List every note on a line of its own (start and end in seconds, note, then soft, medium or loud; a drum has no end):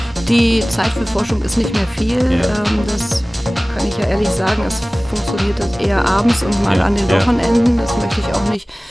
0.00 8.55 A#2 medium
0.00 8.55 A#3 medium
0.05 0.15 A#1 medium
0.05 0.11 A#3 medium
0.05 mid tom medium
0.16 0.27 A#1 loud
0.16 0.34 F3 medium
0.16 0.20 F3 medium
0.16 0.34 A#3 medium
0.16 0.34 C#4 medium
0.16 open hi-hat loud
0.16 shaker medium
0.28 0.37 A#2 medium
0.28 closed hi-hat medium
0.28 mid tom medium
0.28 shaker soft
0.39 0.48 A#1 medium
0.39 kick loud
0.39 closed hi-hat medium
0.39 ride medium
0.39 shaker soft
0.50 0.61 A#1 medium
0.50 0.63 A#1 medium
0.50 0.59 F3 medium
0.50 0.59 A#3 medium
0.50 0.59 C#4 loud
0.50 mid tom medium
0.61 0.73 A#1 loud
0.61 0.71 A#2 medium
0.61 0.79 F3 medium
0.61 0.79 A#3 medium
0.61 0.79 C#4 loud
0.61 open hi-hat loud
0.61 shaker medium
0.73 0.77 A#2 medium
0.73 closed hi-hat medium
0.73 mid tom medium
0.73 shaker soft
0.84 0.94 A#3 medium
0.84 kick loud
0.84 clap loud
0.84 closed hi-hat medium
0.84 ride medium
0.84 shaker soft
0.96 1.06 A#1 medium
0.96 1.06 F3 medium
0.96 1.06 A#3 medium
0.96 1.02 A#3 medium
0.96 1.06 C#4 loud
0.96 mid tom medium
1.07 1.18 A#1 loud
1.07 1.13 A3 loud
1.07 open hi-hat loud
1.07 shaker medium
1.18 1.25 A#3 medium
1.18 closed hi-hat medium
1.18 mid tom medium
1.18 shaker soft
1.29 1.36 A#2 medium
1.29 1.47 F3 medium
1.29 1.47 A#3 medium
1.29 1.47 C#4 medium
1.29 kick loud
1.29 closed hi-hat medium
1.29 ride medium
1.29 shaker soft
1.41 1.52 A#1 medium
1.41 1.54 A#1 medium
1.41 mid tom medium
1.52 1.64 A#1 loud
1.52 1.59 D#3 loud
1.52 open hi-hat loud
1.52 shaker medium
1.64 1.68 A#2 medium
1.64 1.75 F3 medium
1.64 1.75 A#3 medium
1.64 1.75 C#4 loud
1.64 closed hi-hat medium
1.64 mid tom medium
1.64 shaker soft
1.75 1.85 A#3 medium
1.75 kick loud
1.75 clap loud
1.75 closed hi-hat medium
1.75 ride medium
1.75 shaker soft
1.87 1.97 A#1 medium
1.87 1.93 A#3 medium
1.87 mid tom medium
1.98 2.09 A#1 loud
1.98 2.15 F3 medium
1.98 2.02 F3 medium
1.98 2.15 A#3 medium
1.98 2.15 C#4 medium
1.98 kick medium
1.98 open hi-hat loud
1.98 shaker medium
2.09 2.18 A#2 medium
2.09 closed hi-hat medium
2.09 mid tom medium
2.09 shaker soft
2.20 2.30 A#1 medium
2.20 kick loud
2.20 closed hi-hat medium
2.20 ride medium
2.20 shaker soft
2.32 2.45 A#1 medium
2.32 2.43 A#1 medium
2.32 2.41 F3 medium
2.32 2.41 A#3 medium
2.32 2.41 C#4 medium
2.32 mid tom medium
2.43 2.55 A#1 loud
2.43 2.53 A#2 medium
2.43 2.61 F3 medium
2.43 2.61 A#3 medium
2.43 2.61 C#4 loud
2.43 open hi-hat loud
2.43 shaker medium
2.55 2.58 A#2 medium
2.55 closed hi-hat medium
2.55 mid tom medium
2.55 shaker soft
2.66 2.76 A#3 medium
2.66 kick loud
2.66 clap loud
2.66 closed hi-hat medium
2.66 ride medium
2.66 shaker soft
2.78 2.88 A#1 medium
2.78 2.88 F3 medium
2.78 2.88 A#3 medium
2.78 2.84 A#3 medium
2.78 2.88 C#4 loud
2.78 mid tom medium
2.88 3.00 A#1 loud
2.88 2.95 A3 loud
2.88 open hi-hat loud
2.88 shaker medium
3.00 3.06 A#3 medium
3.00 closed hi-hat medium
3.00 mid tom loud
3.00 shaker soft
3.11 3.18 A#2 medium
3.11 3.29 F3 medium
3.11 3.29 A#3 medium
3.11 3.29 C#4 medium
3.11 kick loud
3.11 closed hi-hat medium
3.11 ride medium
3.11 shaker soft
3.23 3.33 A#1 medium
3.23 3.35 A#1 medium
3.23 mid tom medium
3.34 3.46 A#1 loud
3.34 3.40 D#3 loud
3.34 open hi-hat loud
3.34 shaker medium
3.46 3.49 A#2 medium
3.46 3.56 F3 medium
3.46 3.56 A#3 medium
3.46 3.56 C#4 medium
3.46 closed hi-hat medium
3.46 mid tom loud
3.46 shaker soft
3.57 3.66 A#3 medium
3.57 kick loud
3.57 clap loud
3.57 closed hi-hat medium
3.57 ride medium
3.57 shaker soft
3.68 3.79 A#1 medium
3.68 3.75 A#3 medium
3.68 mid tom loud
3.79 3.91 A#1 loud
3.79 3.83 F3 medium
3.79 3.97 F3 medium
3.79 3.97 A#3 medium
3.79 3.97 C#4 medium
3.79 open hi-hat loud
3.79 shaker medium
3.91 4.00 A#2 medium
3.91 closed hi-hat medium
3.91 mid tom medium
3.91 shaker soft
4.02 4.12 A#1 medium
4.02 kick loud
4.02 closed hi-hat medium
4.02 ride medium
4.02 shaker soft
4.14 4.26 A#1 medium
4.14 4.24 A#1 medium
4.14 4.23 F3 medium
4.14 4.23 A#3 medium
4.14 4.23 C#4 loud
4.14 mid tom loud
4.25 4.36 A#1 loud
4.25 4.35 A#2 medium
4.25 4.43 F3 medium
4.25 4.43 A#3 medium
4.25 4.43 C#4 loud
4.25 open hi-hat loud
4.25 shaker medium
4.37 4.40 A#2 medium
4.37 closed hi-hat medium
4.37 mid tom loud
4.37 shaker soft
4.48 4.57 A#3 medium
4.48 kick loud
4.48 clap loud
4.48 closed hi-hat medium
4.48 ride medium
4.48 shaker soft
4.59 4.70 A#1 medium
4.59 4.70 F3 medium
4.59 4.70 A#3 medium
4.59 4.65 A#3 medium
4.59 4.70 C#4 loud
4.59 mid tom medium
4.70 4.82 A#1 loud
4.70 4.77 A3 loud
4.70 open hi-hat loud
4.70 shaker medium
4.82 4.88 A#3 medium
4.82 closed hi-hat medium
4.82 mid tom loud
4.82 shaker soft
4.93 5.00 A#2 medium
4.93 5.11 F3 medium
4.93 5.11 A#3 medium
4.93 5.11 C#4 medium
4.93 kick loud
4.93 closed hi-hat medium
4.93 ride medium
4.93 shaker soft
5.05 5.15 A#1 medium
5.05 5.17 A#1 medium
5.05 mid tom loud
5.16 5.27 A#1 loud
5.16 5.22 D#3 loud
5.16 open hi-hat loud
5.16 shaker medium
5.28 5.31 A#2 medium
5.28 5.38 F3 medium
5.28 5.38 A#3 medium
5.28 5.38 C#4 medium
5.28 closed hi-hat medium
5.28 mid tom medium
5.28 shaker soft
5.39 5.48 A#3 medium
5.39 kick loud
5.39 clap loud
5.39 closed hi-hat medium
5.39 ride medium
5.39 shaker soft
5.50 5.61 A#1 medium
5.50 5.56 A#3 medium
5.50 mid tom loud
5.61 5.73 A#1 loud
5.61 5.79 F3 medium
5.61 5.65 F3 medium
5.61 5.79 A#3 medium
5.61 5.79 C#4 medium
5.61 kick medium
5.61 open hi-hat loud
5.61 shaker medium
5.73 5.82 A#2 medium
5.73 closed hi-hat medium
5.73 mid tom loud
5.73 shaker soft
5.84 5.94 A#1 medium
5.84 kick loud
5.84 closed hi-hat medium
5.84 ride medium
5.84 shaker soft
5.96 6.08 A#1 medium
5.96 6.06 A#1 medium
5.96 6.05 F3 medium
5.96 6.05 A#3 medium
5.96 6.05 C#4 loud
5.96 mid tom medium
6.07 6.18 A#1 loud
6.07 6.16 A2 loud
6.07 open hi-hat loud
6.07 shaker medium
6.19 6.31 A#1 medium
6.19 closed hi-hat medium
6.19 mid tom loud
6.19 shaker soft
6.29 6.36 A#2 medium
6.29 kick loud
6.29 clap loud
6.29 closed hi-hat medium
6.29 ride medium
6.29 shaker soft
6.41 6.52 A#1 medium
6.41 6.54 A#2 medium
6.41 6.52 F3 medium
6.41 6.52 A#3 medium
6.41 6.52 C#4 medium
6.41 mid tom loud
6.52 6.64 A#1 loud
6.52 6.65 A2 medium
6.52 open hi-hat loud
6.52 shaker medium
6.64 6.70 A#3 medium
6.64 closed hi-hat medium
6.64 mid tom medium
6.64 shaker soft
6.75 6.81 A#2 medium
6.75 6.93 F3 medium
6.75 6.93 A#3 medium
6.75 6.93 C#4 medium
6.75 kick loud
6.75 closed hi-hat medium
6.75 ride medium
6.75 shaker soft
6.87 6.99 A#1 medium
6.87 6.97 A#1 medium
6.87 mid tom loud
6.97 7.09 A#1 loud
6.97 7.04 D#3 loud
6.97 open hi-hat loud
6.97 shaker medium
7.09 7.13 A#2 medium
7.09 7.20 F3 medium
7.09 7.20 A#3 medium
7.09 7.20 C#4 medium
7.09 closed hi-hat medium
7.09 mid tom medium
7.09 shaker soft
7.20 7.30 A#3 medium
7.20 kick loud
7.20 clap loud
7.20 closed hi-hat medium
7.20 ride medium
7.20 shaker soft
7.32 7.42 A#1 medium
7.32 7.38 A#3 medium
7.32 mid tom loud
7.43 7.55 A#1 loud
7.43 7.47 F3 medium
7.43 7.61 F3 medium
7.43 7.61 A#3 medium
7.43 7.61 C#4 medium
7.43 open hi-hat loud
7.43 shaker medium
7.55 7.64 A#2 medium
7.55 closed hi-hat medium
7.55 mid tom loud
7.55 shaker soft
7.66 7.76 A#1 medium
7.66 kick loud
7.66 closed hi-hat medium
7.66 ride medium
7.66 shaker soft
7.78 7.90 A#1 medium
7.78 7.88 A#1 medium
7.78 7.86 F3 medium
7.78 7.86 A#3 medium
7.78 7.86 C#4 loud
7.78 mid tom medium
7.88 8.00 A#1 loud
7.88 7.98 A#2 medium
7.88 8.06 F3 medium
7.88 8.06 A#3 medium
7.88 8.06 C#4 loud
7.88 open hi-hat loud
7.88 shaker medium
8.00 8.04 A#2 medium
8.00 closed hi-hat medium
8.00 mid tom loud
8.00 shaker soft
8.11 8.21 A#3 medium
8.11 kick loud
8.11 clap loud
8.11 closed hi-hat medium
8.11 ride medium
8.11 shaker soft
8.23 8.33 A#1 medium
8.23 8.34 F3 medium
8.23 8.29 A#3 medium
8.23 8.34 A#3 medium
8.23 8.34 C#4 loud
8.23 mid tom loud
8.34 8.46 A#1 loud
8.34 8.40 A3 loud
8.34 open hi-hat loud
8.34 shaker medium
8.46 8.52 A#3 medium
8.46 closed hi-hat medium
8.46 mid tom medium
8.46 shaker soft